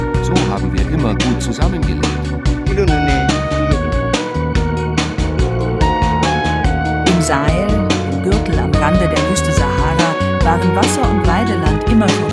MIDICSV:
0, 0, Header, 1, 6, 480
1, 0, Start_track
1, 0, Tempo, 418410
1, 3302, Time_signature, 7, 2, 24, 8
1, 14125, End_track
2, 0, Start_track
2, 0, Title_t, "Trumpet"
2, 0, Program_c, 0, 56
2, 0, Note_on_c, 0, 70, 74
2, 661, Note_off_c, 0, 70, 0
2, 3327, Note_on_c, 0, 78, 95
2, 3801, Note_on_c, 0, 75, 93
2, 3818, Note_off_c, 0, 78, 0
2, 4280, Note_on_c, 0, 73, 80
2, 4297, Note_off_c, 0, 75, 0
2, 4752, Note_on_c, 0, 71, 75
2, 4769, Note_off_c, 0, 73, 0
2, 5213, Note_off_c, 0, 71, 0
2, 5220, Note_on_c, 0, 70, 69
2, 5669, Note_off_c, 0, 70, 0
2, 6679, Note_on_c, 0, 82, 98
2, 7118, Note_off_c, 0, 82, 0
2, 7176, Note_on_c, 0, 80, 95
2, 7624, Note_on_c, 0, 78, 84
2, 7642, Note_off_c, 0, 80, 0
2, 8119, Note_on_c, 0, 76, 81
2, 8136, Note_off_c, 0, 78, 0
2, 8596, Note_on_c, 0, 75, 69
2, 8613, Note_off_c, 0, 76, 0
2, 9069, Note_off_c, 0, 75, 0
2, 10036, Note_on_c, 0, 75, 95
2, 10510, Note_on_c, 0, 73, 100
2, 10527, Note_off_c, 0, 75, 0
2, 10997, Note_on_c, 0, 71, 90
2, 11014, Note_off_c, 0, 73, 0
2, 11500, Note_on_c, 0, 73, 94
2, 11517, Note_off_c, 0, 71, 0
2, 11973, Note_on_c, 0, 70, 87
2, 11990, Note_off_c, 0, 73, 0
2, 12455, Note_on_c, 0, 68, 84
2, 12473, Note_off_c, 0, 70, 0
2, 12915, Note_off_c, 0, 68, 0
2, 12926, Note_on_c, 0, 66, 80
2, 13414, Note_on_c, 0, 68, 82
2, 13431, Note_off_c, 0, 66, 0
2, 14125, Note_off_c, 0, 68, 0
2, 14125, End_track
3, 0, Start_track
3, 0, Title_t, "Tonewheel organ"
3, 0, Program_c, 1, 16
3, 0, Note_on_c, 1, 47, 60
3, 0, Note_on_c, 1, 59, 51
3, 0, Note_on_c, 1, 62, 63
3, 0, Note_on_c, 1, 66, 54
3, 3252, Note_off_c, 1, 47, 0
3, 3258, Note_off_c, 1, 59, 0
3, 3262, Note_off_c, 1, 66, 0
3, 3273, Note_off_c, 1, 62, 0
3, 3276, Note_on_c, 1, 51, 57
3, 3293, Note_on_c, 1, 46, 54
3, 3303, Note_on_c, 1, 66, 54
3, 3319, Note_on_c, 1, 78, 60
3, 9963, Note_off_c, 1, 51, 0
3, 9972, Note_off_c, 1, 46, 0
3, 9976, Note_off_c, 1, 66, 0
3, 9985, Note_off_c, 1, 78, 0
3, 9995, Note_on_c, 1, 54, 59
3, 10000, Note_on_c, 1, 66, 55
3, 10025, Note_on_c, 1, 59, 57
3, 10038, Note_on_c, 1, 73, 63
3, 13316, Note_off_c, 1, 54, 0
3, 13319, Note_off_c, 1, 66, 0
3, 13331, Note_off_c, 1, 59, 0
3, 13338, Note_off_c, 1, 73, 0
3, 13361, Note_on_c, 1, 56, 60
3, 13372, Note_on_c, 1, 68, 55
3, 13389, Note_on_c, 1, 71, 50
3, 13403, Note_on_c, 1, 75, 61
3, 14125, Note_off_c, 1, 56, 0
3, 14125, Note_off_c, 1, 68, 0
3, 14125, Note_off_c, 1, 71, 0
3, 14125, Note_off_c, 1, 75, 0
3, 14125, End_track
4, 0, Start_track
4, 0, Title_t, "Tine electric piano"
4, 0, Program_c, 2, 4
4, 0, Note_on_c, 2, 62, 80
4, 122, Note_off_c, 2, 62, 0
4, 175, Note_on_c, 2, 66, 64
4, 368, Note_off_c, 2, 66, 0
4, 418, Note_on_c, 2, 66, 76
4, 610, Note_off_c, 2, 66, 0
4, 656, Note_on_c, 2, 62, 66
4, 849, Note_off_c, 2, 62, 0
4, 884, Note_on_c, 2, 61, 70
4, 1082, Note_off_c, 2, 61, 0
4, 1117, Note_on_c, 2, 62, 70
4, 1319, Note_off_c, 2, 62, 0
4, 1374, Note_on_c, 2, 62, 75
4, 1569, Note_off_c, 2, 62, 0
4, 1620, Note_on_c, 2, 61, 71
4, 1813, Note_off_c, 2, 61, 0
4, 1854, Note_on_c, 2, 59, 70
4, 2050, Note_off_c, 2, 59, 0
4, 2098, Note_on_c, 2, 62, 67
4, 2292, Note_off_c, 2, 62, 0
4, 2348, Note_on_c, 2, 66, 74
4, 2539, Note_off_c, 2, 66, 0
4, 2580, Note_on_c, 2, 61, 67
4, 2774, Note_off_c, 2, 61, 0
4, 2832, Note_on_c, 2, 62, 73
4, 3021, Note_off_c, 2, 62, 0
4, 3060, Note_on_c, 2, 66, 65
4, 3254, Note_off_c, 2, 66, 0
4, 3302, Note_on_c, 2, 63, 78
4, 3496, Note_off_c, 2, 63, 0
4, 3555, Note_on_c, 2, 61, 66
4, 3744, Note_off_c, 2, 61, 0
4, 3790, Note_on_c, 2, 63, 74
4, 3981, Note_off_c, 2, 63, 0
4, 4029, Note_on_c, 2, 61, 69
4, 4220, Note_off_c, 2, 61, 0
4, 4272, Note_on_c, 2, 59, 76
4, 4462, Note_off_c, 2, 59, 0
4, 4515, Note_on_c, 2, 61, 73
4, 4704, Note_off_c, 2, 61, 0
4, 4748, Note_on_c, 2, 63, 78
4, 4940, Note_off_c, 2, 63, 0
4, 4989, Note_on_c, 2, 61, 66
4, 5181, Note_off_c, 2, 61, 0
4, 5228, Note_on_c, 2, 59, 73
4, 5420, Note_off_c, 2, 59, 0
4, 5469, Note_on_c, 2, 66, 69
4, 5661, Note_off_c, 2, 66, 0
4, 5703, Note_on_c, 2, 63, 76
4, 5897, Note_off_c, 2, 63, 0
4, 5943, Note_on_c, 2, 63, 73
4, 6137, Note_off_c, 2, 63, 0
4, 6173, Note_on_c, 2, 66, 76
4, 6372, Note_off_c, 2, 66, 0
4, 6414, Note_on_c, 2, 63, 69
4, 6612, Note_off_c, 2, 63, 0
4, 6661, Note_on_c, 2, 63, 81
4, 6856, Note_off_c, 2, 63, 0
4, 6903, Note_on_c, 2, 66, 67
4, 7097, Note_off_c, 2, 66, 0
4, 7145, Note_on_c, 2, 66, 74
4, 7339, Note_off_c, 2, 66, 0
4, 7389, Note_on_c, 2, 63, 66
4, 7581, Note_off_c, 2, 63, 0
4, 7626, Note_on_c, 2, 61, 74
4, 7819, Note_off_c, 2, 61, 0
4, 7859, Note_on_c, 2, 63, 72
4, 8055, Note_off_c, 2, 63, 0
4, 8102, Note_on_c, 2, 63, 73
4, 8296, Note_off_c, 2, 63, 0
4, 8349, Note_on_c, 2, 61, 70
4, 8540, Note_off_c, 2, 61, 0
4, 8602, Note_on_c, 2, 59, 72
4, 8788, Note_off_c, 2, 59, 0
4, 8829, Note_on_c, 2, 63, 71
4, 9020, Note_off_c, 2, 63, 0
4, 9065, Note_on_c, 2, 66, 76
4, 9258, Note_off_c, 2, 66, 0
4, 9316, Note_on_c, 2, 61, 70
4, 9504, Note_off_c, 2, 61, 0
4, 9546, Note_on_c, 2, 63, 78
4, 9738, Note_off_c, 2, 63, 0
4, 9788, Note_on_c, 2, 66, 74
4, 9979, Note_off_c, 2, 66, 0
4, 10035, Note_on_c, 2, 63, 79
4, 10223, Note_off_c, 2, 63, 0
4, 10266, Note_on_c, 2, 61, 69
4, 10457, Note_off_c, 2, 61, 0
4, 10501, Note_on_c, 2, 63, 75
4, 10694, Note_off_c, 2, 63, 0
4, 10747, Note_on_c, 2, 61, 68
4, 10938, Note_off_c, 2, 61, 0
4, 10992, Note_on_c, 2, 59, 76
4, 11180, Note_off_c, 2, 59, 0
4, 11223, Note_on_c, 2, 61, 73
4, 11415, Note_off_c, 2, 61, 0
4, 11460, Note_on_c, 2, 63, 76
4, 11653, Note_off_c, 2, 63, 0
4, 11707, Note_on_c, 2, 61, 72
4, 11896, Note_off_c, 2, 61, 0
4, 11944, Note_on_c, 2, 59, 76
4, 12135, Note_off_c, 2, 59, 0
4, 12182, Note_on_c, 2, 66, 71
4, 12373, Note_off_c, 2, 66, 0
4, 12426, Note_on_c, 2, 63, 78
4, 12615, Note_off_c, 2, 63, 0
4, 12654, Note_on_c, 2, 64, 72
4, 12848, Note_off_c, 2, 64, 0
4, 12892, Note_on_c, 2, 66, 75
4, 13087, Note_off_c, 2, 66, 0
4, 13123, Note_on_c, 2, 64, 66
4, 13322, Note_off_c, 2, 64, 0
4, 13363, Note_on_c, 2, 63, 77
4, 13561, Note_off_c, 2, 63, 0
4, 13608, Note_on_c, 2, 66, 68
4, 13804, Note_off_c, 2, 66, 0
4, 13849, Note_on_c, 2, 66, 76
4, 14044, Note_off_c, 2, 66, 0
4, 14082, Note_on_c, 2, 63, 67
4, 14125, Note_off_c, 2, 63, 0
4, 14125, End_track
5, 0, Start_track
5, 0, Title_t, "Fretless electric bass"
5, 0, Program_c, 3, 35
5, 163, Note_on_c, 3, 35, 93
5, 570, Note_off_c, 3, 35, 0
5, 650, Note_on_c, 3, 35, 90
5, 853, Note_off_c, 3, 35, 0
5, 892, Note_on_c, 3, 35, 78
5, 1700, Note_off_c, 3, 35, 0
5, 1855, Note_on_c, 3, 35, 87
5, 1957, Note_off_c, 3, 35, 0
5, 2094, Note_on_c, 3, 38, 75
5, 2701, Note_off_c, 3, 38, 0
5, 2820, Note_on_c, 3, 35, 76
5, 2921, Note_off_c, 3, 35, 0
5, 3054, Note_on_c, 3, 37, 77
5, 3259, Note_off_c, 3, 37, 0
5, 3299, Note_on_c, 3, 39, 91
5, 3501, Note_off_c, 3, 39, 0
5, 3542, Note_on_c, 3, 37, 77
5, 3945, Note_off_c, 3, 37, 0
5, 4027, Note_on_c, 3, 37, 88
5, 4227, Note_off_c, 3, 37, 0
5, 4259, Note_on_c, 3, 39, 78
5, 4462, Note_off_c, 3, 39, 0
5, 4499, Note_on_c, 3, 34, 87
5, 4702, Note_off_c, 3, 34, 0
5, 4990, Note_on_c, 3, 39, 77
5, 5189, Note_off_c, 3, 39, 0
5, 5226, Note_on_c, 3, 39, 82
5, 5829, Note_off_c, 3, 39, 0
5, 5951, Note_on_c, 3, 39, 77
5, 6149, Note_off_c, 3, 39, 0
5, 6182, Note_on_c, 3, 34, 90
5, 6585, Note_off_c, 3, 34, 0
5, 6669, Note_on_c, 3, 39, 82
5, 6767, Note_off_c, 3, 39, 0
5, 6905, Note_on_c, 3, 39, 89
5, 7307, Note_off_c, 3, 39, 0
5, 7392, Note_on_c, 3, 39, 84
5, 7590, Note_off_c, 3, 39, 0
5, 7623, Note_on_c, 3, 39, 78
5, 8427, Note_off_c, 3, 39, 0
5, 8580, Note_on_c, 3, 39, 91
5, 8682, Note_off_c, 3, 39, 0
5, 8827, Note_on_c, 3, 42, 81
5, 9428, Note_off_c, 3, 42, 0
5, 9544, Note_on_c, 3, 39, 83
5, 9644, Note_off_c, 3, 39, 0
5, 9782, Note_on_c, 3, 41, 85
5, 9983, Note_off_c, 3, 41, 0
5, 10019, Note_on_c, 3, 42, 94
5, 10221, Note_off_c, 3, 42, 0
5, 10262, Note_on_c, 3, 39, 82
5, 10663, Note_off_c, 3, 39, 0
5, 10740, Note_on_c, 3, 39, 87
5, 10941, Note_off_c, 3, 39, 0
5, 10980, Note_on_c, 3, 42, 84
5, 11180, Note_off_c, 3, 42, 0
5, 11220, Note_on_c, 3, 37, 88
5, 11420, Note_off_c, 3, 37, 0
5, 11701, Note_on_c, 3, 42, 75
5, 11901, Note_off_c, 3, 42, 0
5, 11943, Note_on_c, 3, 42, 89
5, 12543, Note_off_c, 3, 42, 0
5, 12658, Note_on_c, 3, 42, 78
5, 12858, Note_off_c, 3, 42, 0
5, 12900, Note_on_c, 3, 42, 87
5, 13300, Note_off_c, 3, 42, 0
5, 13382, Note_on_c, 3, 44, 84
5, 13479, Note_off_c, 3, 44, 0
5, 13620, Note_on_c, 3, 44, 92
5, 14019, Note_off_c, 3, 44, 0
5, 14084, Note_on_c, 3, 44, 86
5, 14125, Note_off_c, 3, 44, 0
5, 14125, End_track
6, 0, Start_track
6, 0, Title_t, "Drums"
6, 161, Note_on_c, 9, 42, 51
6, 166, Note_on_c, 9, 36, 71
6, 275, Note_off_c, 9, 42, 0
6, 281, Note_off_c, 9, 36, 0
6, 406, Note_on_c, 9, 38, 86
6, 406, Note_on_c, 9, 42, 68
6, 520, Note_off_c, 9, 38, 0
6, 520, Note_off_c, 9, 42, 0
6, 650, Note_on_c, 9, 42, 52
6, 764, Note_off_c, 9, 42, 0
6, 889, Note_on_c, 9, 42, 75
6, 891, Note_on_c, 9, 36, 94
6, 1003, Note_off_c, 9, 42, 0
6, 1006, Note_off_c, 9, 36, 0
6, 1134, Note_on_c, 9, 42, 55
6, 1249, Note_off_c, 9, 42, 0
6, 1373, Note_on_c, 9, 38, 99
6, 1373, Note_on_c, 9, 42, 73
6, 1488, Note_off_c, 9, 38, 0
6, 1488, Note_off_c, 9, 42, 0
6, 1613, Note_on_c, 9, 42, 58
6, 1728, Note_off_c, 9, 42, 0
6, 1850, Note_on_c, 9, 42, 75
6, 1854, Note_on_c, 9, 36, 98
6, 1965, Note_off_c, 9, 42, 0
6, 1969, Note_off_c, 9, 36, 0
6, 2092, Note_on_c, 9, 42, 58
6, 2094, Note_on_c, 9, 36, 74
6, 2207, Note_off_c, 9, 42, 0
6, 2208, Note_off_c, 9, 36, 0
6, 2327, Note_on_c, 9, 38, 98
6, 2327, Note_on_c, 9, 42, 76
6, 2441, Note_off_c, 9, 38, 0
6, 2441, Note_off_c, 9, 42, 0
6, 2571, Note_on_c, 9, 42, 60
6, 2686, Note_off_c, 9, 42, 0
6, 2816, Note_on_c, 9, 36, 92
6, 2816, Note_on_c, 9, 42, 71
6, 2930, Note_off_c, 9, 42, 0
6, 2931, Note_off_c, 9, 36, 0
6, 3058, Note_on_c, 9, 36, 71
6, 3058, Note_on_c, 9, 42, 55
6, 3172, Note_off_c, 9, 36, 0
6, 3173, Note_off_c, 9, 42, 0
6, 3297, Note_on_c, 9, 42, 76
6, 3299, Note_on_c, 9, 36, 107
6, 3412, Note_off_c, 9, 42, 0
6, 3414, Note_off_c, 9, 36, 0
6, 3534, Note_on_c, 9, 38, 31
6, 3534, Note_on_c, 9, 42, 53
6, 3537, Note_on_c, 9, 36, 66
6, 3649, Note_off_c, 9, 38, 0
6, 3649, Note_off_c, 9, 42, 0
6, 3652, Note_off_c, 9, 36, 0
6, 3767, Note_on_c, 9, 38, 91
6, 3767, Note_on_c, 9, 42, 66
6, 3882, Note_off_c, 9, 38, 0
6, 3882, Note_off_c, 9, 42, 0
6, 4015, Note_on_c, 9, 38, 30
6, 4015, Note_on_c, 9, 42, 49
6, 4130, Note_off_c, 9, 38, 0
6, 4130, Note_off_c, 9, 42, 0
6, 4257, Note_on_c, 9, 42, 69
6, 4260, Note_on_c, 9, 36, 100
6, 4371, Note_off_c, 9, 42, 0
6, 4375, Note_off_c, 9, 36, 0
6, 4496, Note_on_c, 9, 42, 53
6, 4500, Note_on_c, 9, 36, 68
6, 4611, Note_off_c, 9, 42, 0
6, 4615, Note_off_c, 9, 36, 0
6, 4741, Note_on_c, 9, 38, 103
6, 4741, Note_on_c, 9, 42, 70
6, 4856, Note_off_c, 9, 38, 0
6, 4856, Note_off_c, 9, 42, 0
6, 4979, Note_on_c, 9, 42, 57
6, 5094, Note_off_c, 9, 42, 0
6, 5221, Note_on_c, 9, 38, 31
6, 5221, Note_on_c, 9, 42, 72
6, 5224, Note_on_c, 9, 36, 95
6, 5335, Note_off_c, 9, 38, 0
6, 5335, Note_off_c, 9, 42, 0
6, 5338, Note_off_c, 9, 36, 0
6, 5467, Note_on_c, 9, 42, 56
6, 5582, Note_off_c, 9, 42, 0
6, 5707, Note_on_c, 9, 38, 100
6, 5707, Note_on_c, 9, 42, 74
6, 5821, Note_off_c, 9, 38, 0
6, 5821, Note_off_c, 9, 42, 0
6, 5946, Note_on_c, 9, 36, 70
6, 5947, Note_on_c, 9, 38, 32
6, 5947, Note_on_c, 9, 42, 60
6, 6060, Note_off_c, 9, 36, 0
6, 6061, Note_off_c, 9, 38, 0
6, 6061, Note_off_c, 9, 42, 0
6, 6181, Note_on_c, 9, 42, 75
6, 6184, Note_on_c, 9, 36, 92
6, 6296, Note_off_c, 9, 42, 0
6, 6299, Note_off_c, 9, 36, 0
6, 6427, Note_on_c, 9, 42, 57
6, 6542, Note_off_c, 9, 42, 0
6, 6665, Note_on_c, 9, 36, 105
6, 6665, Note_on_c, 9, 42, 83
6, 6779, Note_off_c, 9, 36, 0
6, 6780, Note_off_c, 9, 42, 0
6, 6905, Note_on_c, 9, 36, 75
6, 6910, Note_on_c, 9, 38, 30
6, 6910, Note_on_c, 9, 42, 56
6, 7020, Note_off_c, 9, 36, 0
6, 7025, Note_off_c, 9, 38, 0
6, 7025, Note_off_c, 9, 42, 0
6, 7141, Note_on_c, 9, 38, 95
6, 7141, Note_on_c, 9, 42, 68
6, 7256, Note_off_c, 9, 38, 0
6, 7256, Note_off_c, 9, 42, 0
6, 7389, Note_on_c, 9, 38, 30
6, 7389, Note_on_c, 9, 42, 56
6, 7504, Note_off_c, 9, 38, 0
6, 7504, Note_off_c, 9, 42, 0
6, 7623, Note_on_c, 9, 36, 96
6, 7625, Note_on_c, 9, 42, 73
6, 7737, Note_off_c, 9, 36, 0
6, 7740, Note_off_c, 9, 42, 0
6, 7858, Note_on_c, 9, 42, 56
6, 7972, Note_off_c, 9, 42, 0
6, 8100, Note_on_c, 9, 38, 105
6, 8100, Note_on_c, 9, 42, 75
6, 8215, Note_off_c, 9, 38, 0
6, 8215, Note_off_c, 9, 42, 0
6, 8344, Note_on_c, 9, 42, 54
6, 8459, Note_off_c, 9, 42, 0
6, 8579, Note_on_c, 9, 42, 70
6, 8582, Note_on_c, 9, 36, 100
6, 8693, Note_off_c, 9, 42, 0
6, 8696, Note_off_c, 9, 36, 0
6, 8818, Note_on_c, 9, 42, 55
6, 8822, Note_on_c, 9, 36, 71
6, 8932, Note_off_c, 9, 42, 0
6, 8937, Note_off_c, 9, 36, 0
6, 9060, Note_on_c, 9, 38, 99
6, 9060, Note_on_c, 9, 42, 75
6, 9174, Note_off_c, 9, 38, 0
6, 9174, Note_off_c, 9, 42, 0
6, 9306, Note_on_c, 9, 42, 54
6, 9421, Note_off_c, 9, 42, 0
6, 9543, Note_on_c, 9, 36, 92
6, 9545, Note_on_c, 9, 38, 30
6, 9545, Note_on_c, 9, 42, 70
6, 9658, Note_off_c, 9, 36, 0
6, 9659, Note_off_c, 9, 38, 0
6, 9659, Note_off_c, 9, 42, 0
6, 9780, Note_on_c, 9, 42, 54
6, 9782, Note_on_c, 9, 36, 68
6, 9895, Note_off_c, 9, 42, 0
6, 9896, Note_off_c, 9, 36, 0
6, 10018, Note_on_c, 9, 42, 81
6, 10021, Note_on_c, 9, 36, 99
6, 10133, Note_off_c, 9, 42, 0
6, 10136, Note_off_c, 9, 36, 0
6, 10261, Note_on_c, 9, 36, 69
6, 10263, Note_on_c, 9, 42, 56
6, 10376, Note_off_c, 9, 36, 0
6, 10378, Note_off_c, 9, 42, 0
6, 10508, Note_on_c, 9, 38, 89
6, 10508, Note_on_c, 9, 42, 75
6, 10623, Note_off_c, 9, 38, 0
6, 10623, Note_off_c, 9, 42, 0
6, 10744, Note_on_c, 9, 42, 58
6, 10859, Note_off_c, 9, 42, 0
6, 10982, Note_on_c, 9, 36, 102
6, 10983, Note_on_c, 9, 42, 79
6, 11097, Note_off_c, 9, 36, 0
6, 11098, Note_off_c, 9, 42, 0
6, 11219, Note_on_c, 9, 36, 66
6, 11222, Note_on_c, 9, 42, 58
6, 11334, Note_off_c, 9, 36, 0
6, 11336, Note_off_c, 9, 42, 0
6, 11455, Note_on_c, 9, 38, 104
6, 11455, Note_on_c, 9, 42, 78
6, 11569, Note_off_c, 9, 38, 0
6, 11569, Note_off_c, 9, 42, 0
6, 11704, Note_on_c, 9, 42, 55
6, 11818, Note_off_c, 9, 42, 0
6, 11938, Note_on_c, 9, 36, 95
6, 11938, Note_on_c, 9, 42, 78
6, 12053, Note_off_c, 9, 36, 0
6, 12053, Note_off_c, 9, 42, 0
6, 12178, Note_on_c, 9, 42, 58
6, 12293, Note_off_c, 9, 42, 0
6, 12416, Note_on_c, 9, 38, 102
6, 12416, Note_on_c, 9, 42, 73
6, 12531, Note_off_c, 9, 38, 0
6, 12531, Note_off_c, 9, 42, 0
6, 12658, Note_on_c, 9, 36, 69
6, 12658, Note_on_c, 9, 42, 55
6, 12772, Note_off_c, 9, 36, 0
6, 12773, Note_off_c, 9, 42, 0
6, 12899, Note_on_c, 9, 36, 90
6, 12904, Note_on_c, 9, 42, 67
6, 13014, Note_off_c, 9, 36, 0
6, 13018, Note_off_c, 9, 42, 0
6, 13146, Note_on_c, 9, 42, 57
6, 13261, Note_off_c, 9, 42, 0
6, 13379, Note_on_c, 9, 36, 101
6, 13387, Note_on_c, 9, 42, 74
6, 13494, Note_off_c, 9, 36, 0
6, 13502, Note_off_c, 9, 42, 0
6, 13617, Note_on_c, 9, 36, 73
6, 13617, Note_on_c, 9, 42, 51
6, 13732, Note_off_c, 9, 36, 0
6, 13732, Note_off_c, 9, 42, 0
6, 13856, Note_on_c, 9, 38, 93
6, 13856, Note_on_c, 9, 42, 70
6, 13971, Note_off_c, 9, 38, 0
6, 13971, Note_off_c, 9, 42, 0
6, 14125, End_track
0, 0, End_of_file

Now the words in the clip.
So haben wir immer gut zusammengelebt. Im Sahel, dem Gürtel am Rande der Wüste Sahara, waren Wasser und Weideland immer schon